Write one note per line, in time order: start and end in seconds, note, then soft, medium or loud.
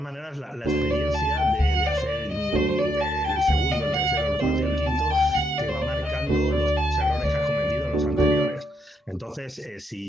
0.64 1.56 D2 medium
0.64 2.49 A3 soft
0.64 2.49 D4 soft
0.64 2.49 F#4 medium
0.64 0.92 C5 medium
0.90 1.16 D5 medium
1.14 1.38 A5 medium
1.37 1.59 G5 medium
1.59 2.51 D2 medium
1.59 1.88 F#5 medium
1.86 1.99 D5 medium
1.97 2.07 C5 medium
2.09 2.29 D5 medium
2.31 2.57 D#5 medium
2.52 3.45 D2 medium
2.52 4.37 A3 medium
2.52 4.37 D4 soft
2.52 4.37 F#4 medium
2.52 2.80 C5 medium
2.79 3.02 D5 medium
3.00 3.26 A5 medium
3.24 3.31 G5 medium
3.29 3.37 A5 medium
3.36 3.49 G5 medium
3.48 4.40 D2 medium
3.48 3.73 F#5 medium
3.72 3.82 D#5 medium
3.82 3.95 D5 medium
3.93 4.18 F#5 medium
4.17 4.41 D5 medium
4.39 5.33 D2 medium
4.39 6.26 C4 medium
4.39 6.26 D#4 soft
4.39 6.26 G4 medium
4.39 4.64 C5 medium
4.64 4.88 D5 medium
4.87 5.12 A5 medium
5.10 5.36 G5 medium
5.34 6.27 D2 medium
5.34 5.59 F#5 medium
5.58 5.70 D5 medium
5.69 5.83 C5 medium
5.82 6.05 D5 medium
6.06 6.28 D#5 medium
6.28 7.21 D2 medium
6.28 7.91 A3 medium
6.28 7.91 D4 soft
6.28 7.91 F#4 medium
6.28 6.51 C5 medium
6.54 6.78 D5 medium
6.77 7.02 A5 medium
7.01 7.12 G5 medium
7.12 7.25 D#5 medium
7.23 8.15 D2 medium
7.23 7.94 D5 medium
7.93 8.17 A3 soft
7.93 8.17 D4 soft
7.93 8.16 F#4 medium
8.17 8.40 D2 medium
8.17 8.40 A3 medium
8.17 8.40 D4 medium
8.17 8.39 F#4 medium
8.17 8.39 D5 medium